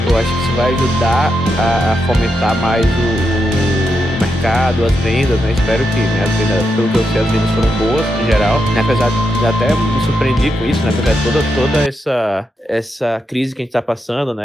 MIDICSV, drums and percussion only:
0, 0, Header, 1, 2, 480
1, 0, Start_track
1, 0, Tempo, 684932
1, 65, Time_signature, 4, 2, 24, 8
1, 8313, End_track
2, 0, Start_track
2, 0, Title_t, "Drums"
2, 67, Note_on_c, 9, 36, 113
2, 68, Note_on_c, 9, 49, 86
2, 137, Note_off_c, 9, 36, 0
2, 138, Note_off_c, 9, 49, 0
2, 307, Note_on_c, 9, 49, 62
2, 377, Note_off_c, 9, 49, 0
2, 547, Note_on_c, 9, 49, 90
2, 618, Note_off_c, 9, 49, 0
2, 786, Note_on_c, 9, 49, 61
2, 856, Note_off_c, 9, 49, 0
2, 1024, Note_on_c, 9, 49, 83
2, 1028, Note_on_c, 9, 38, 105
2, 1094, Note_off_c, 9, 49, 0
2, 1099, Note_off_c, 9, 38, 0
2, 1265, Note_on_c, 9, 49, 57
2, 1335, Note_off_c, 9, 49, 0
2, 1504, Note_on_c, 9, 49, 81
2, 1505, Note_on_c, 9, 36, 82
2, 1574, Note_off_c, 9, 49, 0
2, 1575, Note_off_c, 9, 36, 0
2, 1746, Note_on_c, 9, 49, 63
2, 1816, Note_off_c, 9, 49, 0
2, 1981, Note_on_c, 9, 49, 78
2, 1985, Note_on_c, 9, 36, 105
2, 2051, Note_off_c, 9, 49, 0
2, 2055, Note_off_c, 9, 36, 0
2, 2226, Note_on_c, 9, 49, 60
2, 2296, Note_off_c, 9, 49, 0
2, 2466, Note_on_c, 9, 49, 97
2, 2536, Note_off_c, 9, 49, 0
2, 2708, Note_on_c, 9, 49, 66
2, 2778, Note_off_c, 9, 49, 0
2, 2944, Note_on_c, 9, 49, 84
2, 2948, Note_on_c, 9, 38, 117
2, 3014, Note_off_c, 9, 49, 0
2, 3018, Note_off_c, 9, 38, 0
2, 3186, Note_on_c, 9, 49, 64
2, 3256, Note_off_c, 9, 49, 0
2, 3426, Note_on_c, 9, 49, 85
2, 3427, Note_on_c, 9, 36, 84
2, 3496, Note_off_c, 9, 49, 0
2, 3497, Note_off_c, 9, 36, 0
2, 3664, Note_on_c, 9, 49, 64
2, 3734, Note_off_c, 9, 49, 0
2, 3905, Note_on_c, 9, 49, 82
2, 3907, Note_on_c, 9, 36, 118
2, 3975, Note_off_c, 9, 49, 0
2, 3977, Note_off_c, 9, 36, 0
2, 4149, Note_on_c, 9, 49, 67
2, 4219, Note_off_c, 9, 49, 0
2, 4385, Note_on_c, 9, 49, 96
2, 4455, Note_off_c, 9, 49, 0
2, 4626, Note_on_c, 9, 49, 62
2, 4696, Note_off_c, 9, 49, 0
2, 4867, Note_on_c, 9, 49, 84
2, 4871, Note_on_c, 9, 38, 114
2, 4937, Note_off_c, 9, 49, 0
2, 4941, Note_off_c, 9, 38, 0
2, 5108, Note_on_c, 9, 49, 61
2, 5178, Note_off_c, 9, 49, 0
2, 5232, Note_on_c, 9, 38, 35
2, 5302, Note_off_c, 9, 38, 0
2, 5346, Note_on_c, 9, 49, 77
2, 5347, Note_on_c, 9, 36, 84
2, 5417, Note_off_c, 9, 36, 0
2, 5417, Note_off_c, 9, 49, 0
2, 5592, Note_on_c, 9, 49, 63
2, 5662, Note_off_c, 9, 49, 0
2, 5828, Note_on_c, 9, 36, 111
2, 5830, Note_on_c, 9, 49, 80
2, 5898, Note_off_c, 9, 36, 0
2, 5900, Note_off_c, 9, 49, 0
2, 6070, Note_on_c, 9, 49, 60
2, 6140, Note_off_c, 9, 49, 0
2, 6309, Note_on_c, 9, 49, 85
2, 6379, Note_off_c, 9, 49, 0
2, 6551, Note_on_c, 9, 49, 63
2, 6621, Note_off_c, 9, 49, 0
2, 6791, Note_on_c, 9, 49, 80
2, 6795, Note_on_c, 9, 38, 112
2, 6861, Note_off_c, 9, 49, 0
2, 6865, Note_off_c, 9, 38, 0
2, 7031, Note_on_c, 9, 49, 61
2, 7101, Note_off_c, 9, 49, 0
2, 7269, Note_on_c, 9, 36, 85
2, 7274, Note_on_c, 9, 38, 64
2, 7339, Note_off_c, 9, 36, 0
2, 7344, Note_off_c, 9, 38, 0
2, 7515, Note_on_c, 9, 38, 96
2, 7585, Note_off_c, 9, 38, 0
2, 7635, Note_on_c, 9, 38, 98
2, 7705, Note_off_c, 9, 38, 0
2, 7749, Note_on_c, 9, 36, 112
2, 7751, Note_on_c, 9, 49, 90
2, 7751, Note_on_c, 9, 57, 127
2, 7820, Note_off_c, 9, 36, 0
2, 7821, Note_off_c, 9, 49, 0
2, 7821, Note_off_c, 9, 57, 0
2, 7991, Note_on_c, 9, 49, 70
2, 8062, Note_off_c, 9, 49, 0
2, 8230, Note_on_c, 9, 49, 98
2, 8300, Note_off_c, 9, 49, 0
2, 8313, End_track
0, 0, End_of_file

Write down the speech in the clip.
Eu acho que isso vai ajudar a, a fomentar mais o, o, o mercado, as vendas, né? Espero que, né, as vendas, pelo que eu sei, as vendas foram boas no geral, né? Apesar de até me surpreendi com isso, né? Apesar de toda, toda essa, essa crise que a gente tá passando, né?